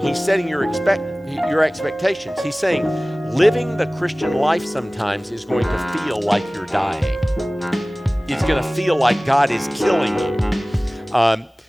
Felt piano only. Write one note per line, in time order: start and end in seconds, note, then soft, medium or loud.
0.00 0.47 F3 medium
0.00 0.48 D#4 medium
0.00 0.48 G#4 medium
0.00 0.26 A#4 medium
0.00 0.26 F#5 medium
0.04 0.49 C5 medium
0.04 0.49 F5 medium
0.60 1.71 F3 medium
0.60 1.71 D#4 medium
0.60 1.71 G#4 medium
0.60 1.72 C5 medium
0.60 1.72 G#5 medium
2.70 2.80 F3 medium
2.70 2.81 D#4 medium
2.70 2.81 G#4 medium
2.70 2.82 C5 medium
2.70 2.82 D#5 medium
2.82 3.27 D#3 medium
2.82 3.27 D#4 medium
2.82 3.28 F#4 medium
2.82 3.28 C#5 medium
2.82 3.28 F5 medium
3.39 4.22 D#3 medium
3.39 4.20 D#4 medium
3.39 4.21 F#4 medium
3.39 4.23 C#5 medium
3.39 4.24 F5 medium
4.21 5.22 G#3 medium
4.21 5.22 D#4 medium
4.21 5.23 F#4 medium
4.21 5.23 A#4 medium
4.21 5.23 B4 medium
5.49 5.59 G#3 medium
5.49 5.60 D#4 medium
5.49 5.60 F#4 medium
5.49 5.60 A#4 medium
5.49 5.61 B4 medium
5.64 6.77 F3 medium
5.64 6.78 F4 medium
5.64 6.78 G#4 medium
5.64 6.79 C5 medium
5.64 6.79 D#5 medium
7.36 8.25 F3 medium
7.36 8.25 F4 medium
7.36 8.26 G#4 medium
7.36 8.26 C5 medium
7.36 8.27 D#5 medium
8.41 9.55 D#3 medium
8.41 9.56 D#4 medium
8.41 9.56 F4 medium
8.41 9.57 F#4 medium
8.41 9.57 C#5 medium
9.79 10.10 G#3 medium
9.79 10.11 D#4 medium
9.79 10.11 F#4 medium
9.79 10.11 A#4 medium
9.79 10.12 B4 loud
10.14 11.03 G#3 medium
10.14 11.04 D#4 medium
10.14 11.04 F#4 medium
10.14 11.04 A#4 medium
10.14 11.05 B4 loud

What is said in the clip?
He's setting your, expect, your expectations. He's saying living the Christian life sometimes is going to feel like you're dying, it's going to feel like God is killing you. Um,